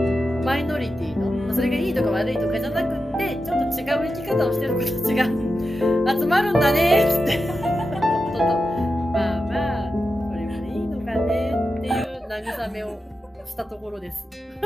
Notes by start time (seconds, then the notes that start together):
Already playing: E2 B2 G4 B4 E5
0.37 E3
0.76 B2
1.16 G3
1.57 B3
1.97 A2 E4 C5
2.35 E3 D5
2.76 C4 E5
3.14 E3 G5
3.52 C4 F5
3.91 E3 E5
4.30 A2 F4 A4 C5
4.68 F3 B4
5.04 A3 C4 F4 A4
5.45 F3
5.81 A3 F4 A4 C5
6.18 F3
6.54 D2 F4 A4 D5
6.91 F3 A4 C5 E5
7.29 A2
7.65 F3 F5
8.02 D3 A5
8.39 F3 B4 E5 G#5
8.77 E2
9.14 G#3 E5
9.54 B2 B4 E5 G#5
9.94 G#3
10.34 E3
10.75 G#3
11.13 E2 A4 B4 E5
11.19 D5
11.29 E5
11.52 A3 F5
11.91 B2 G5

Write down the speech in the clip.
マイノリティの、うんまあそれがいいとか悪いとかじゃなくってちょっと違う生き方をしてる子たちが集まるんだねっつって夫と。まあまあそれもいいのかねっていう慰めをしたところです。